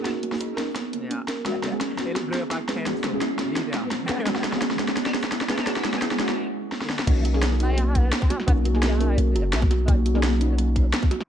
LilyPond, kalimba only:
\new Staff \with { instrumentName = "Kalimba" } { \time 4/4 \key e \lydian \tempo 4 = 171 fis'8 ais8 dis'8 cis'8 b8 ais8 cis'8 ais'8 | gis8 gis8 cis'8 cis'8 b8 gis'8 e'8 b'8 | gis'8 gis8 e'8 cis'8 b8 gis8 cis'8 b'8 | gis8 gis8 cis'8 cis'8 b8 gis'8 e'8 b'8 |
gis'8 gis8 e'8 cis'8 r2 | ais8 fis'8 cis'8 dis'8 ais8 dis'8 b8 fis'8 | cis'8 fis'8 cis'8 ais'8 ais8 fis'8 b8 fis'8 | ais8 fis'8 cis'8 dis'8 ais8 dis'8 b8 fis'8 | }